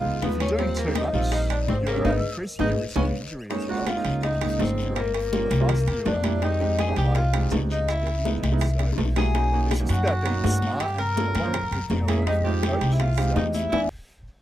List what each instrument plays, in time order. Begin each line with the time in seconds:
Already playing: grand piano G#3 B3 D#4 F4, tenor saxophone F4, vibraphone F5
0.04 upright bass C#2, high bongo, high conga
0.22 upright bass D#2, grand piano G#3 B3 D#4 F4, tenor saxophone B3, vibraphone B4, high bongo, low bongo, high conga, high timbale, short guiro
0.40 tenor saxophone C#4, vibraphone C#5, high bongo, high conga, high timbale, short guiro
0.58 grand piano G3 A#3 C4 F4, tenor saxophone C4, vibraphone C5, high bongo, high conga, high timbale, long guiro
0.77 tenor saxophone A#3, vibraphone A#4, high conga, high timbale
0.87 grand piano G3 A#3 C4 D#4
0.95 tenor saxophone D#4, vibraphone D#5, high bongo, high conga, high timbale, short guiro
1.13 upright bass A#1, grand piano G3 A#3 C4 D#4, tenor saxophone F4, vibraphone F5, high bongo, high conga, short guiro
1.32 tenor saxophone D#4, vibraphone D#5, high bongo, high conga, high timbale, long guiro
1.50 tenor saxophone D4, vibraphone D5, high bongo, high conga, high timbale
1.68 upright bass G#1, tenor saxophone C4, vibraphone C5, high bongo, low bongo, high conga, low timbale, short guiro
1.87 tenor saxophone A#3, vibraphone A#4, high bongo, high conga, high timbale, short guiro
1.95 grand piano G3 A#3 C4 D4
2.04 upright bass G#1, grand piano G#3 B3 D#4, tenor saxophone D#4, vibraphone G#4 B4 D#5, low bongo, high conga, high timbale, long guiro
2.59 upright bass G#1, grand piano G#3 B3 D#4, tenor saxophone D#4, vibraphone G#4 B4 D#5, low bongo, high conga, high timbale, long guiro
2.96 upright bass C#2, grand piano G#3 B3 C#4, tenor saxophone C#4, vibraphone B4 C#5 F5, low bongo, high conga, high timbale
3.50 grand piano G#3 A#3 C#4 D#4, tenor saxophone C#4, vibraphone C#5, high bongo, high conga, high timbale, long guiro
3.68 grand piano G#3 A#3 C#4 F4, tenor saxophone F#4, vibraphone F#5, high bongo, high conga
3.87 tenor saxophone F4, vibraphone F5, high bongo, high conga, high timbale, low timbale, short guiro
3.96 grand piano G#3 A#3 C#4 D#4
4.05 upright bass C#2, high bongo, high conga, high timbale, short guiro
4.23 tenor saxophone D#4, vibraphone D#5, high bongo, high conga, high timbale, long guiro
4.41 grand piano C#3 G#3 A#3 D#4, high bongo, high conga, high timbale
4.59 upright bass G1, tenor saxophone C4, vibraphone C5, high bongo, low bongo, high conga, low timbale, short guiro
4.78 short guiro
4.96 tenor saxophone A#3, vibraphone A#4, high bongo, high conga, high timbale, long guiro
5.14 tenor saxophone A#3, vibraphone A#4, high bongo, high conga, high timbale
5.32 grand piano G3 A#3 C#4 F4, high bongo, high conga, low timbale, short guiro
5.50 upright bass C2, high bongo, high conga, high timbale, short guiro
5.60 grand piano G3 A#3 C#4 F4
5.69 high bongo, high conga, low conga, high timbale, long guiro
5.87 upright bass E2, high bongo, high conga, low conga, high timbale
6.05 upright bass F2, tenor saxophone D4, vibraphone D5, high bongo, low bongo, high conga, low timbale, short guiro
6.24 grand piano G3 A#3 D4 E4, high conga, high timbale, short guiro
6.41 grand piano G#3 C4 D#4 G4, tenor saxophone D#4, vibraphone D#5, high bongo, high conga, high timbale, long guiro
6.60 grand piano G#3 C4 D#4 G4, high bongo, high conga
6.79 tenor saxophone G#4, vibraphone G#5, high bongo, high conga, high timbale, low timbale, short guiro
6.87 grand piano G#3 C4 D#4 G4
6.96 upright bass C2, tenor saxophone G4, vibraphone G5, high bongo, high conga, high timbale, short guiro
7.15 tenor saxophone F4, vibraphone F5, high bongo, high conga, high timbale, long guiro
7.33 grand piano G#3 C4 D#4 G4, high bongo, high conga, high timbale
7.52 upright bass C#2, high bongo, low bongo, high conga, low timbale, short guiro
7.70 tenor saxophone D#4, vibraphone D#5, short guiro
7.88 tenor saxophone E4, vibraphone E5, high bongo, high conga, high timbale, long guiro
8.07 high bongo, high conga, high timbale
8.25 grand piano G#3 B3 D#4 E4, high bongo, high conga, low timbale, short guiro
8.43 upright bass C2, high bongo, high conga, high timbale, short guiro
8.52 grand piano G#3 B3 D#4 E4
8.61 high bongo, high conga, low conga, high timbale, long guiro
8.79 high bongo, high conga, high timbale
8.93 high bongo
8.98 upright bass B1, high conga, low timbale, short guiro
9.05 low bongo
9.16 grand piano G3 A#3 E4 F#4, tenor saxophone G#4, vibraphone G#5, low bongo, high conga, high timbale, short guiro
9.34 grand piano A#3 C#4 D#4 F#4, high bongo, high conga, high timbale, long guiro
9.52 grand piano A#3 C#4 D#4 F#4, high bongo, high conga
9.71 high bongo, high conga, high timbale, low timbale, short guiro
9.80 grand piano A#3 C#4 D#4 F#4
9.89 upright bass F#2, tenor saxophone F#4, vibraphone F#5, high bongo, high conga, high timbale, short guiro
10.07 high bongo, high conga, high timbale, long guiro
10.25 grand piano A#3 C#4 D#4 F#4, high bongo, high conga, high timbale
10.44 upright bass G2, high bongo, low bongo, high conga, low timbale, short guiro
10.62 high conga, short guiro
10.80 tenor saxophone G4, vibraphone G5, high bongo, high conga, high timbale, long guiro
10.98 tenor saxophone A#4, vibraphone A#5, high bongo, high conga, high timbale
11.16 grand piano A#3 C#4 F4 A4, high bongo, high conga, low timbale, short guiro
11.35 upright bass F#2, high bongo, high conga, high timbale, short guiro
11.44 grand piano A#3 C#4 F4 C5
11.53 high bongo, high conga, low conga, high timbale, long guiro
11.71 upright bass F#2, high bongo, high conga, high timbale
11.90 upright bass F2, high bongo, low bongo, high conga, low timbale, short guiro
12.08 grand piano A#3 C#4 E4 G#4, high conga, high timbale, short guiro
12.26 grand piano G#3 C4 D#4 G4, tenor saxophone D#4, vibraphone D#5, high bongo, high conga, high timbale, long guiro
12.44 grand piano G#3 C4 D#4 F4, tenor saxophone G4, vibraphone G5, high bongo, high conga
12.63 high bongo, high conga, high timbale, low timbale, short guiro
12.72 grand piano G#3 C4 D#4 G4
12.81 upright bass C2, high bongo, high conga, high timbale, short guiro
12.92 tenor saxophone E4, vibraphone E5
13.00 tenor saxophone F4, vibraphone F5, high bongo, high conga, high timbale, long guiro
13.18 grand piano G#3 C4 D#4 G4, high bongo, high conga, high timbale
13.36 upright bass E2, tenor saxophone D#4, vibraphone D#5, high bongo, low bongo, high conga, low timbale, short guiro
13.54 tenor saxophone E4, vibraphone E5, high conga, short guiro
13.72 upright bass E2, grand piano B3 D4 E4, tenor saxophone E4, vibraphone D5 E5 G#5, low bongo, high conga, high timbale, long guiro